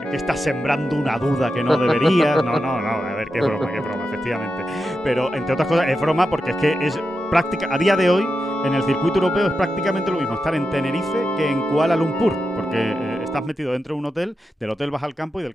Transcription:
0.03 bassoon F#2, french horn F#3, clarinet D4, oboe G#4, flute F#5
0.61 french horn G#3, clarinet B3, oboe B4
1.19 bassoon F2, french horn F3, clarinet C#4, oboe C#5, flute D6
1.72 french horn G#3, clarinet B3
1.77 oboe B4
2.25 bassoon F2, french horn F3, clarinet C#4, oboe C#5
2.77 french horn G#3, clarinet B3, oboe B4, flute C#6
3.29 bassoon F2, french horn F3, clarinet C#4, oboe C#5, flute B5
3.80 french horn G#3, clarinet B3, oboe B4
4.32 bassoon F#2, french horn F#3, clarinet C#4, oboe F#4, flute A5
4.83 french horn A3, clarinet F#4, oboe A4
5.13 flute G#5
5.37 bassoon F#2, french horn F#3, clarinet C#4, oboe F#4, flute F#5
5.90 french horn A3, clarinet F#4, oboe A4
6.17 flute G#5
6.41 bassoon F#2, french horn F#3, clarinet C#4, oboe F#4, flute A5
6.91 french horn A3, clarinet F#4, oboe A4, flute B5
7.16 flute C#6
7.41 bassoon C#3, french horn A3, clarinet C#4, oboe A4, flute E6
8.19 flute D6
8.47 flute C#6
9.24 flute F6
9.48 french horn E3, oboe A4
9.52 flute E6
10.29 flute D6
10.50 bassoon C3, french horn F#3, clarinet D4, oboe A4
10.55 flute C6
11.06 french horn G3
11.57 french horn A3
12.10 french horn F#3, flute A#5
12.63 clarinet C4, flute A5
13.18 clarinet D#4

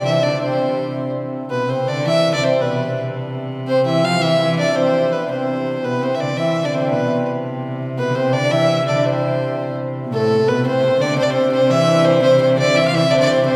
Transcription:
Already playing: viola da gamba C3, hammered dulcimer C4 D4 F4 G4
0.05 viola da gamba E3, hammered dulcimer E4, fiddle E5
0.23 viola da gamba D3, hammered dulcimer D4, fiddle D5
0.41 viola da gamba C3, hammered dulcimer C4, fiddle C5
1.50 viola da gamba B2 C3, hammered dulcimer B3, fiddle B4
1.68 viola da gamba C3, hammered dulcimer C4, fiddle C5
1.87 viola da gamba D3, hammered dulcimer D4, fiddle D5
2.05 viola da gamba E3, hammered dulcimer E4, fiddle E5
2.32 viola da gamba D3, hammered dulcimer D4, fiddle D5
2.42 viola da gamba C3, hammered dulcimer C4, fiddle C5
2.59 viola da gamba B2, hammered dulcimer B3, fiddle B4
3.67 viola da gamba C3, hammered dulcimer C4, fiddle C5
3.86 viola da gamba E3, hammered dulcimer E4, fiddle E5
4.03 viola da gamba F3, hammered dulcimer F4, fiddle F5
4.21 viola da gamba E3, hammered dulcimer E4, fiddle E5
4.39 viola da gamba E3, hammered dulcimer E4
4.58 hammered dulcimer D4, fiddle D5
4.75 viola da gamba C3, hammered dulcimer C4, fiddle C5
5.12 hammered dulcimer B3, fiddle B4
5.29 viola da gamba C3, hammered dulcimer C4, fiddle C5
5.82 viola da gamba B2 C3, hammered dulcimer B3, fiddle B4
6.00 viola da gamba C3, hammered dulcimer C4, fiddle C5
6.15 viola da gamba D3, fiddle E5
6.20 fiddle D5
6.36 viola da gamba E3, hammered dulcimer E4, fiddle E5
6.63 viola da gamba D3, hammered dulcimer D4, fiddle D5
6.74 hammered dulcimer C4, fiddle C5
6.90 viola da gamba B2, hammered dulcimer B3, fiddle B4
7.13 hammered dulcimer C4
7.97 viola da gamba B2, hammered dulcimer B3, fiddle B4
8.10 viola da gamba D3
8.14 viola da gamba C3, hammered dulcimer C4, fiddle C5
8.31 viola da gamba D3, hammered dulcimer D4, fiddle D5
8.50 viola da gamba E3, hammered dulcimer E4, fiddle E5
8.86 viola da gamba D3, hammered dulcimer D4, fiddle D5
9.04 viola da gamba C3, hammered dulcimer C4, fiddle C5
10.04 viola da gamba B2
10.11 viola da gamba A2 C3, hammered dulcimer A3, fiddle A4
10.47 viola da gamba B2, hammered dulcimer B3, fiddle B4
10.64 viola da gamba C3, hammered dulcimer C4, fiddle C5
10.82 viola da gamba C3, hammered dulcimer C4
10.98 viola da gamba D3, hammered dulcimer D4, fiddle D5
11.16 viola da gamba C3, hammered dulcimer C4, fiddle C5
11.23 fiddle D5
11.29 viola da gamba C3, hammered dulcimer C4, fiddle C5
11.51 viola da gamba C3, hammered dulcimer C4, fiddle C5
11.69 viola da gamba E3, hammered dulcimer E4, fiddle E5
11.86 hammered dulcimer D4
12.04 hammered dulcimer C4, fiddle C5
12.21 viola da gamba C3, hammered dulcimer C4, fiddle C5
12.39 viola da gamba C3, hammered dulcimer C4, fiddle C5
12.57 viola da gamba D3, fiddle D5
12.74 viola da gamba E3, hammered dulcimer E4, fiddle E5
12.88 fiddle F5
12.92 viola da gamba E3, hammered dulcimer E4, fiddle E5
13.09 viola da gamba D3, hammered dulcimer D4, fiddle D5
13.14 fiddle C5
13.18 hammered dulcimer D4, fiddle D5
13.27 viola da gamba C3, hammered dulcimer C4, fiddle C5
13.44 viola da gamba C3, hammered dulcimer C4, fiddle C5

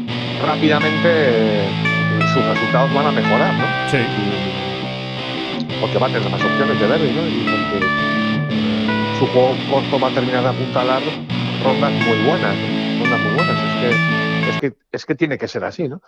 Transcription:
0.08 distorted electric guitar B2 F#3 B3 D4 F#4 B4
0.42 distorted electric guitar A2 E3 A3 C#4 E4 A4
0.60 distorted electric guitar A3 C#4 E4 A4
0.77 distorted electric guitar A2 E3 A3 C#4 E4 A4, clean electric guitar C#5
1.12 distorted electric guitar A3 C#4 E4 A4
1.30 distorted electric guitar A3 C#4 E4 A4
1.48 distorted electric guitar A2 E3 A3 C#4 E4 A4
1.85 clean electric guitar D5
2.02 muted distorted electric guitar stroke
2.21 clean electric guitar E5
2.36 distorted electric guitar A3 C#4 E4 A4
2.53 distorted electric guitar A3 C#4 E4 A4, clean electric guitar C#5
2.71 muted distorted electric guitar stroke
2.88 distorted electric guitar A2 E3 A3 C#4 E4 A4
3.24 distorted electric guitar A3 C#4 E4 A4, clean electric guitar A4
3.42 distorted electric guitar A3 C#4 E4 A4
3.58 distorted electric guitar C3 G3 C4 E4 G4 C5, clean electric guitar G4
3.93 distorted electric guitar C4 E4 G4 C5
4.10 distorted electric guitar E4 G4 C5
4.14 distorted electric guitar C4
4.29 distorted electric guitar C3 G3 C4 E4 G4 C5
4.82 muted distorted electric guitar stroke
5.17 distorted electric guitar C4 E4 G4 C5
5.35 distorted electric guitar C4 E4 G4 C5
5.53 muted distorted electric guitar stroke
5.69 distorted electric guitar C3 G3 C4 E4 G4 C5
6.04 distorted electric guitar C4 E4 G4 C5
6.22 distorted electric guitar C4 E4 G4 C5
6.39 distorted electric guitar D2 A2 D3 A3 E4, clean electric guitar D5
6.75 distorted electric guitar A2 D3 A3 E4
6.92 distorted electric guitar D3 A3 E4
7.09 distorted electric guitar D2 A2 D3 A3 E4
7.47 clean electric guitar E5
7.62 muted distorted electric guitar stroke
7.82 clean electric guitar D5
7.97 distorted electric guitar D3 A3 E4
8.14 distorted electric guitar A2 D3 A3 E4
8.33 muted distorted electric guitar stroke
8.50 distorted electric guitar D2 A2 D3 A3 E4
8.85 distorted electric guitar A2 D3 A3 E4, clean electric guitar B4
9.02 distorted electric guitar D3 A3 E4
9.20 distorted electric guitar B2 F#3 B3 D4 F#4 B4
9.55 distorted electric guitar B3 D4 F#4 B4
9.72 distorted electric guitar B3 D4 F#4 B4
9.90 distorted electric guitar B2 F#3 B3 D4 F#4 B4
10.43 muted distorted electric guitar stroke
10.77 distorted electric guitar B3 D4 F#4 B4
10.95 distorted electric guitar B3 D4 F#4 B4
11.13 muted distorted electric guitar stroke
11.29 distorted electric guitar B2 F#3 B3 D4 F#4 B4
11.64 distorted electric guitar A2 E3 A3 C#4 E4 A4
11.82 distorted electric guitar A3 C#4 E4 A4
11.99 distorted electric guitar A2 E3 A3 C#4 E4 A4, clean electric guitar C#5
12.34 distorted electric guitar A3 C#4 E4 A4
12.51 distorted electric guitar A3 C#4 E4 A4
12.69 distorted electric guitar A2 E3 A3 C#4 E4 A4
13.05 clean electric guitar D5
13.22 muted distorted electric guitar stroke
13.38 clean electric guitar E5
13.56 distorted electric guitar A3 C#4 E4 A4
13.73 distorted electric guitar A3 C#4 E4
13.77 distorted electric guitar A4
13.91 clean electric guitar D5, muted distorted electric guitar stroke
14.08 distorted electric guitar A2 E3 A3 C#4 E4 A4
14.43 distorted electric guitar A3 C#4 E4, clean electric guitar C#5
14.47 distorted electric guitar A4

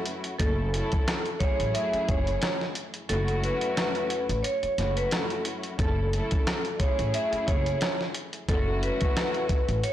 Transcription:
Already playing: string section F#2 A3 C#4 E4 F#4
0.06 closed hi-hat
0.24 closed hi-hat
0.39 upright bass F#1, string section F#2 A3 C#4 E4 A4, vibraphone A4, kick, closed hi-hat
0.73 string section F#2 A3 C#4 E4 A4, closed hi-hat
0.92 kick, closed hi-hat
1.08 cross-stick, snare, closed hi-hat
1.26 closed hi-hat
1.40 string section F#2 A3 C#4 E4 G#4, vibraphone C#5, kick, closed hi-hat
1.60 upright bass A1, closed hi-hat
1.74 vibraphone E5, closed hi-hat
1.93 muted upright bass stroke, closed hi-hat
2.09 upright bass F#1, vibraphone C#5, kick, closed hi-hat
2.27 closed hi-hat
2.42 cross-stick, snare, closed hi-hat
2.61 snare
2.75 closed hi-hat
2.94 closed hi-hat
3.09 upright bass F#1, string section F#2 A3 C#4 E4 F#4, vibraphone A4, closed hi-hat
3.28 closed hi-hat
3.44 vibraphone B4, closed hi-hat
3.61 closed hi-hat
3.77 cross-stick, snare, closed hi-hat
3.95 closed hi-hat
4.10 closed hi-hat
4.29 upright bass A1, closed hi-hat
4.42 vibraphone C#5, closed hi-hat
4.63 muted upright bass stroke, closed hi-hat
4.78 upright bass F#1, string section F#2 A3 C#4 E4 F#4, snare, closed hi-hat
4.96 vibraphone B4, closed hi-hat
5.11 vibraphone A4, cross-stick, snare, closed hi-hat
5.30 closed hi-hat
5.45 closed hi-hat
5.63 closed hi-hat
5.78 upright bass F#1, string section F#2 A3 C#4 E4 A4, vibraphone A4, kick, closed hi-hat
6.13 string section F#2 A3 C#4 E4 A4, closed hi-hat
6.31 kick, closed hi-hat
6.47 cross-stick, snare, closed hi-hat
6.65 closed hi-hat
6.80 string section F#2 A3 C#4 E4 G#4, vibraphone C#5, kick, closed hi-hat
6.99 upright bass A1, closed hi-hat
7.14 vibraphone E5, closed hi-hat
7.33 muted upright bass stroke, closed hi-hat
7.47 upright bass F#1, vibraphone C#5, kick, closed hi-hat
7.66 closed hi-hat
7.81 cross-stick, snare, closed hi-hat
8.01 snare
8.14 closed hi-hat
8.33 closed hi-hat
8.49 upright bass F#1, string section F#2 A3 C#4 E4 F#4, vibraphone A4, kick, closed hi-hat
8.83 vibraphone B4, closed hi-hat
9.01 kick, closed hi-hat
9.17 cross-stick, snare, closed hi-hat
9.34 closed hi-hat
9.49 kick, closed hi-hat
9.69 upright bass A1, closed hi-hat
9.84 vibraphone C#5, closed hi-hat

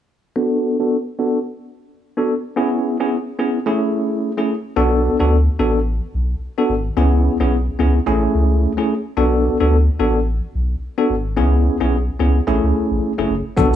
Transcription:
0.36 tine electric piano B3 D4 F#4 A4
0.80 tine electric piano B3 D4 F#4 A4
1.19 tine electric piano B3 D4 F#4 A4
2.17 tine electric piano B3 D4 F#4 A4
2.56 tine electric piano B3 C#4 E4 G#4
3.00 tine electric piano B3 C#4 E4 G#4
3.39 tine electric piano B3 C#4 E4 G#4
3.66 tine electric piano A3 C#4 E4 G#4
4.37 tine electric piano A3 C#4 E4 G#4
4.76 sub bass B1, tine electric piano B3 D4 F#4 A4
5.20 sub bass D2, tine electric piano B3 D4 F#4 A4
5.59 sub bass A1, tine electric piano B3 D4 F#4 A4
6.14 sub bass B1
6.58 tine electric piano B3 D4 F#4 A4
6.69 sub bass G#1
6.97 sub bass C#2, tine electric piano B3 C#4 E4 G#4
7.40 sub bass B1, tine electric piano B3 C#4 E4 G#4
7.79 sub bass C#2, tine electric piano B3 C#4 E4 G#4
8.06 sub bass A1, tine electric piano A3 C#4 E4 G#4
8.34 sub bass C#2
8.77 tine electric piano A3 C#4 E4 G#4
9.17 sub bass B1, tine electric piano B3 D4 F#4 A4
9.60 sub bass D2, tine electric piano B3 D4 F#4 A4
9.99 sub bass A1, tine electric piano B3 D4 F#4 A4
10.55 sub bass B1
10.98 tine electric piano B3 D4 F#4 A4
11.10 sub bass G#1
11.37 sub bass C#2, tine electric piano B3 C#4 E4 G#4
11.80 sub bass B1, tine electric piano B3 C#4 E4 G#4
12.19 sub bass C#2, tine electric piano B3 C#4 E4 G#4
12.47 sub bass A1, tine electric piano A3 C#4 E4 G#4
12.63 sub bass C#2
12.91 sub bass A1
13.18 sub bass F#1, tine electric piano A3 C#4 E4 G#4
13.30 sub bass F#1
13.57 sub bass B1, tine electric piano B3 D4 F#4 A4, kick, shaker

